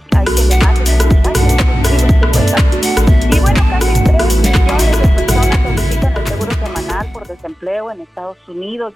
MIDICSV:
0, 0, Header, 1, 7, 480
1, 0, Start_track
1, 0, Key_signature, 2, "minor"
1, 0, Tempo, 491803
1, 117, Time_signature, 4, 2, 24, 8
1, 8461, End_track
2, 0, Start_track
2, 0, Title_t, "Pan flute"
2, 0, Program_c, 0, 75
2, 498, Note_on_c, 0, 78, 106
2, 839, Note_on_c, 0, 76, 99
2, 854, Note_off_c, 0, 78, 0
2, 1321, Note_on_c, 0, 78, 102
2, 1336, Note_off_c, 0, 76, 0
2, 1797, Note_on_c, 0, 76, 100
2, 1811, Note_off_c, 0, 78, 0
2, 2283, Note_on_c, 0, 74, 96
2, 2298, Note_off_c, 0, 76, 0
2, 2758, Note_off_c, 0, 74, 0
2, 2764, Note_on_c, 0, 78, 91
2, 2948, Note_off_c, 0, 78, 0
2, 2948, Note_on_c, 0, 78, 68
2, 3002, Note_on_c, 0, 76, 97
2, 3017, Note_off_c, 0, 78, 0
2, 3246, Note_on_c, 0, 74, 90
2, 3261, Note_off_c, 0, 76, 0
2, 3485, Note_on_c, 0, 81, 102
2, 3500, Note_off_c, 0, 74, 0
2, 3725, Note_on_c, 0, 78, 89
2, 3739, Note_off_c, 0, 81, 0
2, 4071, Note_off_c, 0, 78, 0
2, 4345, Note_on_c, 0, 78, 124
2, 4683, Note_on_c, 0, 76, 110
2, 4697, Note_off_c, 0, 78, 0
2, 5160, Note_off_c, 0, 76, 0
2, 5164, Note_on_c, 0, 78, 116
2, 5641, Note_on_c, 0, 76, 112
2, 5655, Note_off_c, 0, 78, 0
2, 6349, Note_off_c, 0, 76, 0
2, 6355, Note_on_c, 0, 76, 98
2, 6836, Note_on_c, 0, 78, 110
2, 6851, Note_off_c, 0, 76, 0
2, 7315, Note_on_c, 0, 76, 91
2, 7330, Note_off_c, 0, 78, 0
2, 7694, Note_off_c, 0, 76, 0
2, 8461, End_track
3, 0, Start_track
3, 0, Title_t, "Kalimba"
3, 0, Program_c, 1, 108
3, 119, Note_on_c, 1, 59, 81
3, 242, Note_off_c, 1, 59, 0
3, 257, Note_on_c, 1, 66, 97
3, 348, Note_off_c, 1, 66, 0
3, 362, Note_on_c, 1, 71, 79
3, 490, Note_off_c, 1, 71, 0
3, 1216, Note_on_c, 1, 66, 103
3, 1307, Note_off_c, 1, 66, 0
3, 1460, Note_on_c, 1, 71, 74
3, 1513, Note_off_c, 1, 71, 0
3, 1559, Note_on_c, 1, 59, 82
3, 1682, Note_off_c, 1, 59, 0
3, 2281, Note_on_c, 1, 71, 77
3, 2353, Note_off_c, 1, 71, 0
3, 2657, Note_on_c, 1, 66, 99
3, 2753, Note_off_c, 1, 66, 0
3, 2760, Note_on_c, 1, 57, 100
3, 2882, Note_off_c, 1, 57, 0
3, 3003, Note_on_c, 1, 59, 106
3, 3074, Note_off_c, 1, 59, 0
3, 3142, Note_on_c, 1, 59, 80
3, 3233, Note_off_c, 1, 59, 0
3, 3244, Note_on_c, 1, 59, 81
3, 3364, Note_off_c, 1, 59, 0
3, 3722, Note_on_c, 1, 66, 107
3, 3843, Note_off_c, 1, 66, 0
3, 3963, Note_on_c, 1, 59, 85
3, 4084, Note_off_c, 1, 59, 0
3, 4098, Note_on_c, 1, 66, 106
3, 4188, Note_off_c, 1, 66, 0
3, 4200, Note_on_c, 1, 71, 80
3, 4329, Note_off_c, 1, 71, 0
3, 4440, Note_on_c, 1, 66, 85
3, 4569, Note_off_c, 1, 66, 0
3, 5056, Note_on_c, 1, 66, 107
3, 5147, Note_off_c, 1, 66, 0
3, 5294, Note_on_c, 1, 71, 76
3, 5350, Note_off_c, 1, 71, 0
3, 5400, Note_on_c, 1, 59, 84
3, 5522, Note_off_c, 1, 59, 0
3, 6120, Note_on_c, 1, 71, 76
3, 6193, Note_off_c, 1, 71, 0
3, 6496, Note_on_c, 1, 66, 101
3, 6592, Note_off_c, 1, 66, 0
3, 6598, Note_on_c, 1, 57, 102
3, 6721, Note_off_c, 1, 57, 0
3, 6837, Note_on_c, 1, 59, 107
3, 6911, Note_off_c, 1, 59, 0
3, 6976, Note_on_c, 1, 59, 82
3, 7066, Note_off_c, 1, 59, 0
3, 7557, Note_on_c, 1, 66, 107
3, 7681, Note_off_c, 1, 66, 0
3, 8461, End_track
4, 0, Start_track
4, 0, Title_t, "String section"
4, 0, Program_c, 2, 48
4, 117, Note_on_c, 2, 47, 79
4, 117, Note_on_c, 2, 57, 72
4, 120, Note_on_c, 2, 62, 85
4, 3919, Note_off_c, 2, 47, 0
4, 3920, Note_off_c, 2, 62, 0
4, 3955, Note_on_c, 2, 64, 90
4, 3957, Note_on_c, 2, 49, 85
4, 7758, Note_off_c, 2, 49, 0
4, 7758, Note_off_c, 2, 57, 0
4, 7758, Note_off_c, 2, 64, 0
4, 8461, End_track
5, 0, Start_track
5, 0, Title_t, "Sub bass"
5, 0, Program_c, 3, 38
5, 120, Note_on_c, 3, 35, 102
5, 1079, Note_on_c, 3, 30, 77
5, 1094, Note_off_c, 3, 35, 0
5, 1251, Note_off_c, 3, 30, 0
5, 1319, Note_on_c, 3, 35, 80
5, 2343, Note_off_c, 3, 35, 0
5, 2895, Note_on_c, 3, 33, 90
5, 3904, Note_off_c, 3, 33, 0
5, 3959, Note_on_c, 3, 33, 103
5, 4918, Note_on_c, 3, 28, 76
5, 4933, Note_off_c, 3, 33, 0
5, 5091, Note_off_c, 3, 28, 0
5, 5153, Note_on_c, 3, 33, 83
5, 6180, Note_off_c, 3, 33, 0
5, 6734, Note_on_c, 3, 31, 94
5, 7070, Note_off_c, 3, 31, 0
5, 7076, Note_on_c, 3, 37, 88
5, 7622, Note_off_c, 3, 37, 0
5, 7696, Note_on_c, 3, 28, 87
5, 7764, Note_off_c, 3, 28, 0
5, 8461, End_track
6, 0, Start_track
6, 0, Title_t, "Djembe"
6, 3958, Note_on_c, 9, 63, 69
6, 4056, Note_off_c, 9, 63, 0
6, 4093, Note_on_c, 9, 63, 101
6, 4190, Note_off_c, 9, 63, 0
6, 4576, Note_on_c, 9, 62, 126
6, 4674, Note_off_c, 9, 62, 0
6, 4677, Note_on_c, 9, 64, 93
6, 4775, Note_off_c, 9, 64, 0
6, 4808, Note_on_c, 9, 62, 98
6, 4906, Note_off_c, 9, 62, 0
6, 5300, Note_on_c, 9, 63, 65
6, 5398, Note_off_c, 9, 63, 0
6, 5524, Note_on_c, 9, 64, 90
6, 5622, Note_off_c, 9, 64, 0
6, 5874, Note_on_c, 9, 63, 64
6, 5972, Note_off_c, 9, 63, 0
6, 6009, Note_on_c, 9, 63, 94
6, 6107, Note_off_c, 9, 63, 0
6, 6124, Note_on_c, 9, 63, 61
6, 6222, Note_off_c, 9, 63, 0
6, 6501, Note_on_c, 9, 62, 115
6, 6598, Note_off_c, 9, 62, 0
6, 6599, Note_on_c, 9, 64, 96
6, 6697, Note_off_c, 9, 64, 0
6, 6726, Note_on_c, 9, 62, 108
6, 6824, Note_off_c, 9, 62, 0
6, 6981, Note_on_c, 9, 63, 74
6, 7079, Note_off_c, 9, 63, 0
6, 7218, Note_on_c, 9, 62, 86
6, 7315, Note_off_c, 9, 62, 0
6, 7457, Note_on_c, 9, 62, 83
6, 7554, Note_off_c, 9, 62, 0
6, 7566, Note_on_c, 9, 63, 89
6, 7663, Note_off_c, 9, 63, 0
6, 8461, End_track
7, 0, Start_track
7, 0, Title_t, "Drums"
7, 119, Note_on_c, 9, 36, 115
7, 123, Note_on_c, 9, 82, 39
7, 217, Note_off_c, 9, 36, 0
7, 221, Note_off_c, 9, 82, 0
7, 258, Note_on_c, 9, 37, 95
7, 258, Note_on_c, 9, 46, 53
7, 356, Note_off_c, 9, 37, 0
7, 356, Note_off_c, 9, 46, 0
7, 361, Note_on_c, 9, 46, 94
7, 362, Note_on_c, 9, 82, 97
7, 458, Note_off_c, 9, 46, 0
7, 460, Note_off_c, 9, 82, 0
7, 498, Note_on_c, 9, 42, 55
7, 499, Note_on_c, 9, 82, 55
7, 595, Note_off_c, 9, 42, 0
7, 597, Note_off_c, 9, 82, 0
7, 600, Note_on_c, 9, 36, 118
7, 603, Note_on_c, 9, 37, 78
7, 603, Note_on_c, 9, 39, 95
7, 604, Note_on_c, 9, 82, 39
7, 698, Note_off_c, 9, 36, 0
7, 700, Note_off_c, 9, 37, 0
7, 700, Note_off_c, 9, 39, 0
7, 702, Note_off_c, 9, 82, 0
7, 739, Note_on_c, 9, 42, 47
7, 836, Note_off_c, 9, 42, 0
7, 839, Note_on_c, 9, 46, 89
7, 841, Note_on_c, 9, 82, 92
7, 937, Note_off_c, 9, 46, 0
7, 938, Note_off_c, 9, 82, 0
7, 976, Note_on_c, 9, 37, 91
7, 976, Note_on_c, 9, 42, 56
7, 978, Note_on_c, 9, 82, 51
7, 1074, Note_off_c, 9, 37, 0
7, 1074, Note_off_c, 9, 42, 0
7, 1075, Note_off_c, 9, 82, 0
7, 1079, Note_on_c, 9, 36, 113
7, 1080, Note_on_c, 9, 82, 40
7, 1177, Note_off_c, 9, 36, 0
7, 1177, Note_off_c, 9, 82, 0
7, 1214, Note_on_c, 9, 42, 45
7, 1312, Note_off_c, 9, 42, 0
7, 1317, Note_on_c, 9, 37, 80
7, 1317, Note_on_c, 9, 45, 76
7, 1317, Note_on_c, 9, 46, 89
7, 1318, Note_on_c, 9, 82, 88
7, 1414, Note_off_c, 9, 37, 0
7, 1414, Note_off_c, 9, 45, 0
7, 1414, Note_off_c, 9, 46, 0
7, 1416, Note_off_c, 9, 82, 0
7, 1457, Note_on_c, 9, 42, 51
7, 1458, Note_on_c, 9, 82, 51
7, 1554, Note_off_c, 9, 42, 0
7, 1556, Note_off_c, 9, 82, 0
7, 1558, Note_on_c, 9, 39, 92
7, 1559, Note_on_c, 9, 82, 38
7, 1560, Note_on_c, 9, 36, 120
7, 1655, Note_off_c, 9, 39, 0
7, 1657, Note_off_c, 9, 82, 0
7, 1658, Note_off_c, 9, 36, 0
7, 1696, Note_on_c, 9, 45, 82
7, 1793, Note_off_c, 9, 45, 0
7, 1800, Note_on_c, 9, 37, 93
7, 1800, Note_on_c, 9, 46, 95
7, 1802, Note_on_c, 9, 82, 93
7, 1898, Note_off_c, 9, 37, 0
7, 1898, Note_off_c, 9, 46, 0
7, 1900, Note_off_c, 9, 82, 0
7, 1939, Note_on_c, 9, 42, 56
7, 1940, Note_on_c, 9, 82, 54
7, 2037, Note_off_c, 9, 42, 0
7, 2038, Note_off_c, 9, 82, 0
7, 2041, Note_on_c, 9, 36, 122
7, 2042, Note_on_c, 9, 82, 42
7, 2138, Note_off_c, 9, 36, 0
7, 2139, Note_off_c, 9, 82, 0
7, 2176, Note_on_c, 9, 37, 93
7, 2273, Note_off_c, 9, 37, 0
7, 2279, Note_on_c, 9, 45, 79
7, 2279, Note_on_c, 9, 46, 91
7, 2281, Note_on_c, 9, 82, 93
7, 2377, Note_off_c, 9, 45, 0
7, 2377, Note_off_c, 9, 46, 0
7, 2378, Note_off_c, 9, 82, 0
7, 2416, Note_on_c, 9, 42, 53
7, 2418, Note_on_c, 9, 82, 54
7, 2514, Note_off_c, 9, 42, 0
7, 2516, Note_off_c, 9, 82, 0
7, 2520, Note_on_c, 9, 36, 126
7, 2520, Note_on_c, 9, 37, 84
7, 2520, Note_on_c, 9, 39, 91
7, 2522, Note_on_c, 9, 82, 39
7, 2618, Note_off_c, 9, 36, 0
7, 2618, Note_off_c, 9, 37, 0
7, 2618, Note_off_c, 9, 39, 0
7, 2619, Note_off_c, 9, 82, 0
7, 2657, Note_on_c, 9, 42, 46
7, 2755, Note_off_c, 9, 42, 0
7, 2760, Note_on_c, 9, 46, 95
7, 2761, Note_on_c, 9, 82, 100
7, 2857, Note_off_c, 9, 46, 0
7, 2859, Note_off_c, 9, 82, 0
7, 2898, Note_on_c, 9, 37, 90
7, 2898, Note_on_c, 9, 42, 53
7, 2900, Note_on_c, 9, 82, 53
7, 2996, Note_off_c, 9, 37, 0
7, 2996, Note_off_c, 9, 42, 0
7, 2997, Note_off_c, 9, 82, 0
7, 3000, Note_on_c, 9, 36, 122
7, 3000, Note_on_c, 9, 82, 42
7, 3097, Note_off_c, 9, 82, 0
7, 3098, Note_off_c, 9, 36, 0
7, 3138, Note_on_c, 9, 42, 45
7, 3236, Note_off_c, 9, 42, 0
7, 3241, Note_on_c, 9, 36, 65
7, 3241, Note_on_c, 9, 37, 84
7, 3241, Note_on_c, 9, 46, 90
7, 3243, Note_on_c, 9, 82, 94
7, 3338, Note_off_c, 9, 36, 0
7, 3339, Note_off_c, 9, 37, 0
7, 3339, Note_off_c, 9, 46, 0
7, 3340, Note_off_c, 9, 82, 0
7, 3379, Note_on_c, 9, 42, 53
7, 3379, Note_on_c, 9, 45, 80
7, 3380, Note_on_c, 9, 82, 53
7, 3477, Note_off_c, 9, 42, 0
7, 3477, Note_off_c, 9, 45, 0
7, 3478, Note_off_c, 9, 82, 0
7, 3480, Note_on_c, 9, 36, 127
7, 3481, Note_on_c, 9, 39, 93
7, 3483, Note_on_c, 9, 82, 39
7, 3577, Note_off_c, 9, 36, 0
7, 3579, Note_off_c, 9, 39, 0
7, 3580, Note_off_c, 9, 82, 0
7, 3720, Note_on_c, 9, 37, 96
7, 3720, Note_on_c, 9, 46, 85
7, 3722, Note_on_c, 9, 82, 94
7, 3818, Note_off_c, 9, 37, 0
7, 3818, Note_off_c, 9, 46, 0
7, 3819, Note_off_c, 9, 82, 0
7, 3857, Note_on_c, 9, 42, 54
7, 3857, Note_on_c, 9, 45, 80
7, 3858, Note_on_c, 9, 82, 55
7, 3954, Note_off_c, 9, 42, 0
7, 3954, Note_off_c, 9, 45, 0
7, 3956, Note_off_c, 9, 82, 0
7, 3959, Note_on_c, 9, 36, 125
7, 3960, Note_on_c, 9, 82, 41
7, 4056, Note_off_c, 9, 36, 0
7, 4058, Note_off_c, 9, 82, 0
7, 4094, Note_on_c, 9, 37, 90
7, 4094, Note_on_c, 9, 46, 52
7, 4192, Note_off_c, 9, 37, 0
7, 4192, Note_off_c, 9, 46, 0
7, 4197, Note_on_c, 9, 46, 87
7, 4198, Note_on_c, 9, 82, 99
7, 4200, Note_on_c, 9, 62, 48
7, 4294, Note_off_c, 9, 46, 0
7, 4296, Note_off_c, 9, 82, 0
7, 4298, Note_off_c, 9, 62, 0
7, 4334, Note_on_c, 9, 42, 56
7, 4335, Note_on_c, 9, 63, 115
7, 4336, Note_on_c, 9, 82, 57
7, 4432, Note_off_c, 9, 42, 0
7, 4432, Note_off_c, 9, 63, 0
7, 4434, Note_off_c, 9, 82, 0
7, 4437, Note_on_c, 9, 37, 76
7, 4437, Note_on_c, 9, 39, 98
7, 4438, Note_on_c, 9, 36, 124
7, 4438, Note_on_c, 9, 63, 92
7, 4439, Note_on_c, 9, 82, 43
7, 4535, Note_off_c, 9, 37, 0
7, 4535, Note_off_c, 9, 39, 0
7, 4535, Note_off_c, 9, 63, 0
7, 4536, Note_off_c, 9, 36, 0
7, 4536, Note_off_c, 9, 82, 0
7, 4575, Note_on_c, 9, 42, 45
7, 4671, Note_on_c, 9, 62, 41
7, 4672, Note_off_c, 9, 42, 0
7, 4677, Note_on_c, 9, 46, 85
7, 4679, Note_on_c, 9, 82, 97
7, 4768, Note_off_c, 9, 62, 0
7, 4775, Note_off_c, 9, 46, 0
7, 4777, Note_off_c, 9, 82, 0
7, 4817, Note_on_c, 9, 37, 95
7, 4817, Note_on_c, 9, 42, 54
7, 4818, Note_on_c, 9, 82, 56
7, 4909, Note_on_c, 9, 63, 68
7, 4914, Note_off_c, 9, 37, 0
7, 4914, Note_off_c, 9, 42, 0
7, 4916, Note_off_c, 9, 82, 0
7, 4918, Note_on_c, 9, 36, 119
7, 4921, Note_on_c, 9, 82, 44
7, 5007, Note_off_c, 9, 63, 0
7, 5015, Note_off_c, 9, 36, 0
7, 5018, Note_off_c, 9, 82, 0
7, 5055, Note_on_c, 9, 42, 43
7, 5059, Note_on_c, 9, 62, 58
7, 5153, Note_off_c, 9, 42, 0
7, 5156, Note_on_c, 9, 63, 70
7, 5157, Note_off_c, 9, 62, 0
7, 5159, Note_on_c, 9, 37, 82
7, 5159, Note_on_c, 9, 45, 79
7, 5159, Note_on_c, 9, 46, 86
7, 5160, Note_on_c, 9, 82, 97
7, 5253, Note_off_c, 9, 63, 0
7, 5256, Note_off_c, 9, 37, 0
7, 5256, Note_off_c, 9, 45, 0
7, 5256, Note_off_c, 9, 46, 0
7, 5258, Note_off_c, 9, 82, 0
7, 5296, Note_on_c, 9, 42, 54
7, 5297, Note_on_c, 9, 82, 54
7, 5392, Note_on_c, 9, 62, 41
7, 5393, Note_off_c, 9, 42, 0
7, 5395, Note_off_c, 9, 82, 0
7, 5397, Note_on_c, 9, 36, 127
7, 5399, Note_on_c, 9, 39, 100
7, 5400, Note_on_c, 9, 82, 39
7, 5490, Note_off_c, 9, 62, 0
7, 5495, Note_off_c, 9, 36, 0
7, 5496, Note_off_c, 9, 39, 0
7, 5498, Note_off_c, 9, 82, 0
7, 5534, Note_on_c, 9, 45, 85
7, 5631, Note_on_c, 9, 63, 71
7, 5632, Note_off_c, 9, 45, 0
7, 5633, Note_on_c, 9, 64, 93
7, 5636, Note_on_c, 9, 37, 97
7, 5636, Note_on_c, 9, 46, 90
7, 5638, Note_on_c, 9, 82, 93
7, 5729, Note_off_c, 9, 63, 0
7, 5730, Note_off_c, 9, 64, 0
7, 5734, Note_off_c, 9, 37, 0
7, 5734, Note_off_c, 9, 46, 0
7, 5735, Note_off_c, 9, 82, 0
7, 5769, Note_on_c, 9, 62, 55
7, 5773, Note_on_c, 9, 42, 53
7, 5775, Note_on_c, 9, 82, 57
7, 5866, Note_off_c, 9, 62, 0
7, 5870, Note_off_c, 9, 42, 0
7, 5872, Note_off_c, 9, 82, 0
7, 5877, Note_on_c, 9, 36, 127
7, 5877, Note_on_c, 9, 82, 43
7, 5975, Note_off_c, 9, 36, 0
7, 5975, Note_off_c, 9, 82, 0
7, 6014, Note_on_c, 9, 37, 90
7, 6111, Note_off_c, 9, 37, 0
7, 6114, Note_on_c, 9, 62, 51
7, 6116, Note_on_c, 9, 39, 53
7, 6116, Note_on_c, 9, 45, 84
7, 6116, Note_on_c, 9, 46, 84
7, 6118, Note_on_c, 9, 82, 95
7, 6212, Note_off_c, 9, 62, 0
7, 6214, Note_off_c, 9, 39, 0
7, 6214, Note_off_c, 9, 45, 0
7, 6214, Note_off_c, 9, 46, 0
7, 6216, Note_off_c, 9, 82, 0
7, 6255, Note_on_c, 9, 63, 113
7, 6257, Note_on_c, 9, 42, 55
7, 6258, Note_on_c, 9, 82, 56
7, 6348, Note_off_c, 9, 63, 0
7, 6348, Note_on_c, 9, 63, 104
7, 6354, Note_off_c, 9, 42, 0
7, 6356, Note_off_c, 9, 82, 0
7, 6358, Note_on_c, 9, 36, 123
7, 6359, Note_on_c, 9, 37, 81
7, 6359, Note_on_c, 9, 39, 103
7, 6360, Note_on_c, 9, 82, 41
7, 6446, Note_off_c, 9, 63, 0
7, 6456, Note_off_c, 9, 36, 0
7, 6456, Note_off_c, 9, 37, 0
7, 6456, Note_off_c, 9, 39, 0
7, 6458, Note_off_c, 9, 82, 0
7, 6496, Note_on_c, 9, 42, 44
7, 6593, Note_off_c, 9, 42, 0
7, 6596, Note_on_c, 9, 62, 37
7, 6597, Note_on_c, 9, 46, 86
7, 6598, Note_on_c, 9, 82, 99
7, 6600, Note_on_c, 9, 64, 83
7, 6694, Note_off_c, 9, 46, 0
7, 6694, Note_off_c, 9, 62, 0
7, 6696, Note_off_c, 9, 82, 0
7, 6698, Note_off_c, 9, 64, 0
7, 6734, Note_on_c, 9, 37, 93
7, 6734, Note_on_c, 9, 42, 55
7, 6735, Note_on_c, 9, 82, 56
7, 6831, Note_off_c, 9, 37, 0
7, 6831, Note_off_c, 9, 42, 0
7, 6833, Note_off_c, 9, 82, 0
7, 6834, Note_on_c, 9, 63, 64
7, 6837, Note_on_c, 9, 36, 118
7, 6837, Note_on_c, 9, 82, 43
7, 6932, Note_off_c, 9, 63, 0
7, 6935, Note_off_c, 9, 36, 0
7, 6935, Note_off_c, 9, 82, 0
7, 6967, Note_on_c, 9, 62, 58
7, 6973, Note_on_c, 9, 42, 46
7, 6976, Note_on_c, 9, 64, 83
7, 7064, Note_off_c, 9, 62, 0
7, 7071, Note_off_c, 9, 42, 0
7, 7073, Note_off_c, 9, 64, 0
7, 7076, Note_on_c, 9, 37, 76
7, 7076, Note_on_c, 9, 46, 83
7, 7077, Note_on_c, 9, 36, 64
7, 7077, Note_on_c, 9, 82, 97
7, 7173, Note_off_c, 9, 37, 0
7, 7173, Note_off_c, 9, 46, 0
7, 7174, Note_off_c, 9, 36, 0
7, 7175, Note_off_c, 9, 82, 0
7, 7213, Note_on_c, 9, 42, 55
7, 7213, Note_on_c, 9, 45, 83
7, 7215, Note_on_c, 9, 82, 54
7, 7311, Note_off_c, 9, 42, 0
7, 7311, Note_off_c, 9, 45, 0
7, 7312, Note_off_c, 9, 82, 0
7, 7317, Note_on_c, 9, 36, 126
7, 7318, Note_on_c, 9, 39, 98
7, 7318, Note_on_c, 9, 62, 41
7, 7319, Note_on_c, 9, 82, 41
7, 7415, Note_off_c, 9, 36, 0
7, 7415, Note_off_c, 9, 39, 0
7, 7415, Note_off_c, 9, 62, 0
7, 7417, Note_off_c, 9, 82, 0
7, 7454, Note_on_c, 9, 63, 72
7, 7551, Note_off_c, 9, 63, 0
7, 7556, Note_on_c, 9, 37, 89
7, 7556, Note_on_c, 9, 46, 84
7, 7558, Note_on_c, 9, 82, 89
7, 7654, Note_off_c, 9, 37, 0
7, 7654, Note_off_c, 9, 46, 0
7, 7656, Note_off_c, 9, 82, 0
7, 7694, Note_on_c, 9, 42, 56
7, 7694, Note_on_c, 9, 45, 90
7, 7695, Note_on_c, 9, 82, 56
7, 7698, Note_on_c, 9, 62, 52
7, 7792, Note_off_c, 9, 42, 0
7, 7792, Note_off_c, 9, 45, 0
7, 7793, Note_off_c, 9, 82, 0
7, 7795, Note_off_c, 9, 62, 0
7, 8461, End_track
0, 0, End_of_file